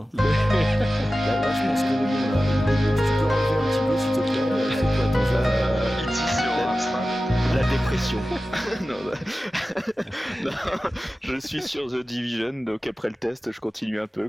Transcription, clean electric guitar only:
0.18 2.65 G#2 medium
0.49 2.03 G#3 medium
0.81 1.42 D#4 medium
1.11 1.72 C4 medium
1.42 2.35 D#4 medium
1.73 3.58 C4 medium
2.04 2.96 G#3 medium
2.35 3.28 D#4 medium
2.66 5.13 G#2 medium
2.97 4.50 G#3 medium
3.28 3.89 D#4 medium
3.59 4.20 C4 medium
3.90 4.82 D#4 medium
4.21 5.20 C4 medium
4.51 5.20 G#3 medium
4.82 5.74 D#4 medium
5.44 6.98 F#3 medium
5.74 6.36 D#4 medium
6.06 6.67 A#3 medium
6.37 7.29 D#4 medium
6.68 8.53 A#3 medium
6.99 7.91 F#3 medium
7.30 8.22 D#4 medium
7.91 9.46 F#3 medium
8.23 8.38 C#4 medium
8.38 8.83 D#4 soft
8.53 9.15 A#3 medium
8.84 9.77 D#4 medium
9.15 10.64 A#3 medium
9.46 10.64 F#3 medium
9.77 10.64 D#4 medium

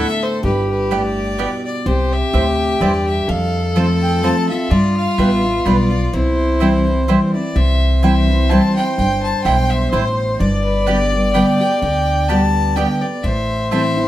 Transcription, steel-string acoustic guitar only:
0.00 0.42 A2 medium
0.43 1.34 G2 medium
0.91 1.36 A2 medium
1.39 1.84 B2 medium
1.86 2.77 C3 medium
2.33 2.79 A2 medium
2.81 3.26 G2 medium
3.29 4.19 F2 loud
3.76 4.21 F3 medium
3.76 4.21 A3 medium
3.76 4.22 C4 medium
3.76 4.22 F4 medium
4.23 4.48 F3 medium
4.23 4.48 A3 medium
4.23 4.49 C4 medium
4.23 4.48 F4 loud
4.49 4.71 C4 soft
4.49 4.70 F4 medium
4.71 5.17 G3 loud
5.18 5.43 G3 medium
5.18 5.44 B3 medium
5.18 5.43 F4 medium
5.44 5.65 B3 soft
5.44 5.65 F4 medium
5.65 5.90 G3 medium
5.65 5.91 B3 loud
5.65 5.90 F4 loud
5.91 6.13 B3 soft
5.91 6.12 F4 medium
6.13 7.04 C3 medium
6.61 6.86 E3 medium
6.61 6.86 G3 medium
6.61 6.86 C4 medium
6.61 6.86 E4 medium
6.87 7.08 C4 soft
6.87 7.08 E4 medium
7.08 7.33 E3 medium
7.08 7.33 G3 medium
7.08 7.33 C4 medium
7.08 7.33 E4 loud
7.34 7.56 C4 soft
7.34 7.55 E4 medium
7.56 8.46 C3 loud
8.03 8.28 E3 medium
8.03 8.28 G3 medium
8.03 8.28 C4 medium
8.03 8.28 E4 loud
8.29 8.51 C4 soft
8.29 8.50 E4 medium
8.51 8.76 E3 medium
8.51 8.76 G3 medium
8.51 8.76 C4 loud
8.51 8.75 E4 medium
8.76 8.98 C4 soft
8.76 8.97 E4 medium
8.99 9.89 G2 loud
9.46 9.91 B2 medium
9.93 10.38 A2 medium
10.40 11.31 G2 loud
10.87 11.12 D3 medium
10.87 11.12 G3 medium
10.87 11.13 B3 medium
10.87 11.12 G4 medium
11.13 11.35 B3 soft
11.13 11.34 G4 medium
11.34 11.59 D3 medium
11.34 11.60 G3 medium
11.34 11.60 B3 loud
11.34 11.59 G4 loud
11.61 11.82 B3 soft
11.61 11.82 G4 medium
11.82 12.28 D3 medium
12.29 12.75 D3 medium
12.29 12.75 G3 medium
12.29 12.76 B3 medium
12.29 12.76 G4 loud
12.76 13.01 D3 medium
12.76 13.02 G3 medium
12.76 13.02 B3 medium
12.76 13.01 G4 medium
13.02 13.24 B3 soft
13.02 13.23 G4 medium
13.24 14.07 A2 medium
13.72 13.96 E3 medium
13.72 13.97 A3 medium
13.72 13.97 C4 medium
13.72 13.96 E4 medium
13.97 14.07 C4 soft
13.97 14.07 E4 medium

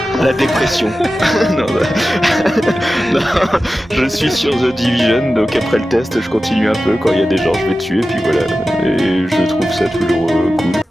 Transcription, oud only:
0.00 0.40 G4 loud
0.41 0.48 C#4 medium
0.41 0.44 D#4 medium
0.48 0.55 D#4 loud
0.55 1.04 F4 loud
1.04 1.19 G4 medium
1.19 1.67 D#4 medium
1.68 1.79 C#4 medium
1.80 1.99 D#4 medium
1.80 1.83 F4 medium
2.00 2.30 F4 medium
2.31 2.60 D#4 medium
2.62 3.54 F4 medium
3.90 4.21 G#3 medium
4.21 4.54 A#3 medium
4.52 4.84 C4 medium
4.85 4.99 C#4 medium
4.99 5.48 D#4 medium
5.48 5.55 C#4 medium
5.55 5.61 D#4 medium
5.61 6.11 C#4 medium
6.11 6.42 C4 medium
6.43 6.74 C4 medium
6.74 7.06 C#4 loud
7.07 7.37 D#4 medium
7.37 7.54 F4 medium
7.54 8.02 G4 loud
8.02 8.08 F4 medium
8.09 8.17 F4 medium
8.18 8.23 F4 medium
8.24 8.32 F4 medium
8.33 8.39 F4 medium
8.40 8.47 F4 medium
8.48 8.56 F4 medium
8.67 8.96 D#4 medium
8.98 9.28 C#4 medium
9.32 9.61 D#4 medium
9.62 9.69 F4 medium
9.70 9.76 F4 medium
9.77 9.84 F4 medium
9.86 9.92 F4 medium
9.94 10.00 F4 medium
10.01 10.07 F4 medium
10.09 10.15 F4 medium
10.28 10.58 D#4 medium
10.59 10.73 C#4 medium
10.74 10.82 D#4 medium

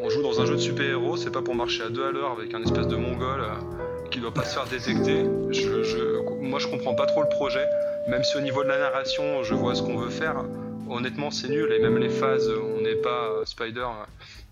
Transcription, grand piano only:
0.00 0.37 D2 soft
0.00 0.37 D3 soft
0.00 0.38 C4 soft
0.00 0.39 E4 soft
0.00 0.39 F4 soft
0.36 2.65 B2 soft
0.36 2.66 F3 soft
0.36 2.67 A3 soft
0.36 2.67 D4 soft
0.41 2.68 B4 soft
2.65 4.93 E2 soft
2.65 4.93 B2 soft
2.65 4.94 F3 soft
2.65 4.95 D4 soft
2.70 4.95 G#4 soft
3.79 4.71 B4 soft
4.38 5.19 D5 soft
4.88 9.48 A2 soft
4.88 9.49 E3 soft
4.94 9.51 A3 soft
4.94 9.50 C4 soft
4.98 9.50 D4 soft
4.98 9.51 G4 soft
9.51 11.83 A2 soft
9.51 11.83 E3 soft
9.51 11.83 B3 soft
9.51 11.83 C4 soft
9.51 11.83 D4 soft
9.51 11.84 G4 soft
11.82 13.43 C3 soft
11.82 13.43 G3 soft
11.82 13.43 A#3 soft
11.82 13.43 D4 soft
11.86 13.43 E4 soft
11.86 13.43 A4 soft

